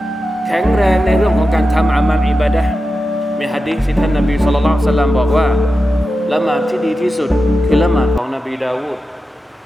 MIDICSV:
0, 0, Header, 1, 4, 480
1, 0, Start_track
1, 0, Key_signature, 2, "minor"
1, 0, Tempo, 833333
1, 609, Time_signature, 4, 2, 24, 8
1, 4710, End_track
2, 0, Start_track
2, 0, Title_t, "Soft synth lead"
2, 0, Program_c, 0, 80
2, 0, Note_on_c, 0, 79, 119
2, 130, Note_on_c, 0, 78, 108
2, 139, Note_off_c, 0, 79, 0
2, 613, Note_on_c, 0, 76, 104
2, 621, Note_off_c, 0, 78, 0
2, 850, Note_on_c, 0, 78, 118
2, 858, Note_off_c, 0, 76, 0
2, 1574, Note_on_c, 0, 74, 103
2, 1582, Note_off_c, 0, 78, 0
2, 2291, Note_off_c, 0, 74, 0
2, 2775, Note_on_c, 0, 69, 100
2, 3253, Note_on_c, 0, 74, 103
2, 3261, Note_off_c, 0, 69, 0
2, 3498, Note_on_c, 0, 72, 110
2, 3506, Note_off_c, 0, 74, 0
2, 3738, Note_on_c, 0, 71, 106
2, 3746, Note_off_c, 0, 72, 0
2, 4213, Note_off_c, 0, 71, 0
2, 4217, Note_on_c, 0, 69, 97
2, 4710, Note_off_c, 0, 69, 0
2, 4710, End_track
3, 0, Start_track
3, 0, Title_t, "Tine electric piano"
3, 0, Program_c, 1, 4
3, 0, Control_c, 1, 64, 127
3, 0, Note_on_c, 1, 54, 72
3, 0, Note_on_c, 1, 57, 69
3, 0, Note_on_c, 1, 62, 85
3, 337, Note_off_c, 1, 54, 0
3, 342, Note_off_c, 1, 57, 0
3, 347, Note_off_c, 1, 62, 0
3, 367, Note_on_c, 1, 54, 82
3, 369, Note_on_c, 1, 57, 77
3, 375, Note_on_c, 1, 62, 94
3, 582, Note_off_c, 1, 54, 0
3, 582, Note_off_c, 1, 57, 0
3, 586, Note_off_c, 1, 62, 0
3, 600, Note_on_c, 1, 54, 73
3, 610, Note_on_c, 1, 57, 73
3, 616, Note_on_c, 1, 62, 82
3, 2258, Note_off_c, 1, 54, 0
3, 2263, Note_off_c, 1, 57, 0
3, 2266, Note_off_c, 1, 62, 0
3, 2283, Note_on_c, 1, 54, 86
3, 2288, Note_on_c, 1, 57, 83
3, 2292, Note_on_c, 1, 62, 98
3, 2500, Note_off_c, 1, 54, 0
3, 2502, Note_off_c, 1, 57, 0
3, 2504, Note_off_c, 1, 62, 0
3, 2520, Note_on_c, 1, 54, 76
3, 2529, Note_on_c, 1, 57, 68
3, 2537, Note_on_c, 1, 62, 86
3, 4178, Note_off_c, 1, 54, 0
3, 4182, Note_off_c, 1, 57, 0
3, 4187, Note_off_c, 1, 62, 0
3, 4205, Note_on_c, 1, 54, 81
3, 4208, Note_on_c, 1, 57, 73
3, 4213, Note_on_c, 1, 62, 96
3, 4421, Note_off_c, 1, 54, 0
3, 4422, Note_off_c, 1, 57, 0
3, 4425, Note_off_c, 1, 62, 0
3, 4437, Note_on_c, 1, 54, 77
3, 4444, Note_on_c, 1, 57, 75
3, 4455, Note_on_c, 1, 62, 84
3, 4710, Note_off_c, 1, 54, 0
3, 4710, Note_off_c, 1, 57, 0
3, 4710, Note_off_c, 1, 62, 0
3, 4710, End_track
4, 0, Start_track
4, 0, Title_t, "Analog synth bass"
4, 0, Program_c, 2, 38
4, 368, Note_on_c, 2, 35, 92
4, 582, Note_off_c, 2, 35, 0
4, 611, Note_on_c, 2, 35, 90
4, 1549, Note_off_c, 2, 35, 0
4, 2179, Note_on_c, 2, 30, 98
4, 2507, Note_off_c, 2, 30, 0
4, 2525, Note_on_c, 2, 35, 87
4, 3466, Note_off_c, 2, 35, 0
4, 4203, Note_on_c, 2, 35, 98
4, 4419, Note_off_c, 2, 35, 0
4, 4445, Note_on_c, 2, 35, 91
4, 4710, Note_off_c, 2, 35, 0
4, 4710, End_track
0, 0, End_of_file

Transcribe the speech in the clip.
แข็งแรงในเรื่องของการทำอามันอิบาดะมีฮะดีษที่ท่านนบีสุลต่านสัลลัมบอกว่าละหมาดที่ดีที่สุดคือละหมาดของนบีดาวูด